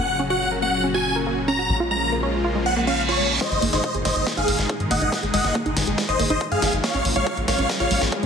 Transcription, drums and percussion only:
3.41 kick loud
3.41 snare soft
3.41 closed hi-hat medium
3.52 closed hi-hat soft
3.62 open hi-hat loud
3.73 snare soft
3.73 closed hi-hat medium
3.84 kick loud
3.84 closed hi-hat medium
3.95 closed hi-hat soft
4.05 snare soft
4.05 open hi-hat loud
4.16 closed hi-hat medium
4.27 kick loud
4.27 snare soft
4.27 closed hi-hat medium
4.37 closed hi-hat soft
4.48 open hi-hat loud
4.59 snare soft
4.59 closed hi-hat medium
4.69 kick loud
4.69 closed hi-hat medium
4.80 closed hi-hat soft
4.91 open hi-hat loud
5.02 closed hi-hat soft
5.12 kick loud
5.12 snare soft
5.12 closed hi-hat soft
5.23 closed hi-hat soft
5.34 open hi-hat loud
5.44 snare soft
5.55 kick loud
5.55 closed hi-hat medium
5.66 closed hi-hat soft
5.77 snare medium
5.77 open hi-hat loud
5.87 closed hi-hat soft
5.98 kick loud
5.98 snare medium
5.98 closed hi-hat soft
6.09 closed hi-hat soft
6.20 open hi-hat loud
6.30 closed hi-hat soft
6.41 kick loud
6.41 closed hi-hat medium
6.52 closed hi-hat soft
6.62 snare medium
6.62 open hi-hat loud
6.73 closed hi-hat soft
6.84 kick loud
6.84 snare medium
6.84 closed hi-hat soft
6.94 closed hi-hat soft
7.05 open hi-hat loud
7.27 kick loud
7.27 closed hi-hat medium
7.37 closed hi-hat soft
7.48 snare medium
7.48 open hi-hat loud
7.59 closed hi-hat medium
7.69 kick loud
7.69 snare medium
7.69 closed hi-hat soft
7.80 closed hi-hat soft
7.91 open hi-hat loud
8.02 snare medium
8.12 kick loud
8.12 closed hi-hat soft

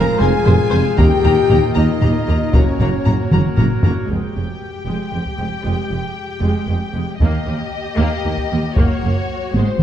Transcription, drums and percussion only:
0.47 taiko low-mid medium
0.98 taiko medium
1.24 taiko low-mid soft
1.50 taiko low-mid soft
2.02 taiko low-mid soft
2.53 taiko medium
2.79 taiko low-mid soft
3.07 taiko low-mid soft
3.31 taiko mid medium
3.57 taiko low-mid medium
3.83 taiko low medium
4.10 taiko soft
5.25 taiko soft
7.20 taiko soft
8.37 taiko soft
8.76 taiko medium
9.54 taiko high medium
9.79 taiko mid medium

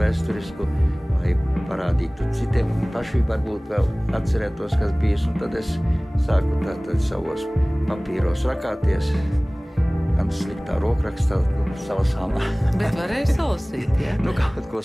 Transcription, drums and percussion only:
0.16 shaker medium
0.30 cross-stick medium
0.30 snare loud
0.30 closed hi-hat loud
0.30 shaker medium
0.62 closed hi-hat medium
0.62 shaker soft
0.78 kick medium
0.78 shaker medium
0.93 closed hi-hat medium
0.93 shaker medium
1.09 kick loud
1.25 kick loud
1.25 closed hi-hat medium
1.25 shaker medium
1.42 shaker medium
1.56 cross-stick loud
1.56 snare loud
1.56 closed hi-hat loud
1.56 shaker medium
1.88 kick loud
1.88 open hi-hat soft
1.88 shaker medium
2.20 closed hi-hat loud
2.20 shaker medium
2.51 kick loud
2.51 closed hi-hat medium
2.51 shaker medium
2.69 shaker medium
2.83 cross-stick medium
2.83 snare loud
2.83 closed hi-hat loud
2.83 shaker medium
3.14 kick loud
3.14 closed hi-hat medium
3.14 shaker soft
3.31 shaker medium
3.46 closed hi-hat medium
3.46 shaker medium
3.78 kick loud
3.78 closed hi-hat medium
3.78 shaker medium
3.95 shaker medium
4.09 cross-stick loud
4.09 snare loud
4.09 closed hi-hat loud
4.09 shaker medium
4.27 kick loud
4.41 open hi-hat medium
4.41 shaker medium
4.58 shaker soft
4.72 kick loud
4.72 closed hi-hat loud
4.72 shaker medium
5.03 kick loud
5.03 closed hi-hat medium
5.03 shaker medium
5.21 shaker medium
5.35 cross-stick medium
5.35 snare loud
5.35 closed hi-hat loud
5.35 shaker medium
5.67 closed hi-hat medium
5.67 shaker soft
5.84 kick medium
5.84 shaker medium
5.99 closed hi-hat loud
5.99 shaker medium
6.15 kick loud
6.30 kick loud
6.30 closed hi-hat medium
6.30 shaker medium
6.48 shaker medium
6.62 cross-stick loud
6.62 snare loud
6.62 closed hi-hat loud
6.62 shaker medium
6.93 kick loud
6.93 open hi-hat soft
6.93 shaker medium
7.25 closed hi-hat loud
7.25 shaker medium
7.56 kick loud
7.56 closed hi-hat medium
7.56 shaker medium
7.74 shaker medium
7.88 cross-stick medium
7.88 snare loud
7.88 closed hi-hat loud
7.88 shaker medium
8.19 kick loud
8.19 closed hi-hat medium
8.19 shaker soft
8.36 shaker medium
8.51 closed hi-hat loud
8.51 shaker medium
8.83 kick loud
8.83 closed hi-hat medium
8.83 shaker medium
9.00 shaker medium
9.14 cross-stick loud
9.14 snare loud
9.14 closed hi-hat loud
9.14 shaker medium
9.33 kick loud
9.46 open hi-hat soft
9.46 shaker medium
9.77 kick loud
9.77 closed hi-hat loud
9.77 shaker medium
10.09 kick loud
10.09 closed hi-hat medium
10.09 shaker medium
10.27 shaker medium
10.40 cross-stick loud
10.40 snare loud
10.40 closed hi-hat loud
10.40 shaker medium
10.72 closed hi-hat medium
10.72 shaker medium
10.89 kick medium
10.89 shaker medium
11.04 closed hi-hat medium
11.04 shaker medium
11.20 kick loud
11.35 kick loud
11.35 closed hi-hat medium
11.35 shaker medium
11.53 shaker medium
11.66 cross-stick loud
11.66 snare loud
11.66 closed hi-hat loud
11.66 shaker medium
11.98 kick loud
11.98 open hi-hat soft
11.98 shaker medium
12.30 closed hi-hat loud
12.30 shaker medium
12.61 kick loud
12.61 closed hi-hat medium
12.61 shaker medium
12.79 shaker medium
12.93 cross-stick medium
12.93 snare loud
12.93 closed hi-hat loud
12.93 shaker medium
13.24 kick loud
13.24 closed hi-hat medium
13.24 shaker soft
13.41 shaker medium
13.56 closed hi-hat medium
13.56 shaker medium
13.88 kick loud
13.88 closed hi-hat medium
13.88 shaker medium
14.05 shaker medium
14.19 cross-stick loud
14.19 snare loud
14.19 closed hi-hat loud
14.19 shaker medium
14.38 kick loud
14.51 open hi-hat medium
14.51 shaker medium
14.69 shaker soft

